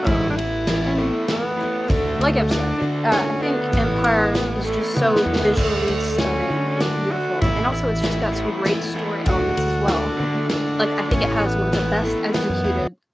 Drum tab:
CC |------------------|------------------|------------------|x-----------------|
RD |x--x--x-----x-----|x--x--x-----x-----|x--x--x-----------|---x--x-----x-----|
SD |------o-----o-----|------o-----o-----|------o-------o-o-|------o-----o-----|
T1 |------------------|------------------|------------o-----|------------------|
BD |o-----------------|o-----------------|o-----------------|o-----------------|

CC |------------------|------------------|------------------|
RD |x-----x-----x-----|x--x--x-----x-----|x-----x-----x-----|
SD |------o-----o-----|------o-----o-----|------o-----o-----|
T1 |------------------|------------------|------------------|
BD |o-----------------|o-----------------|o-----------------|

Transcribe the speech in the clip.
Um, and like i've said uh, i think empire is just so visually stunning and beautiful and also it's just got some great story elements as well mhm. like i think it has one of the best executed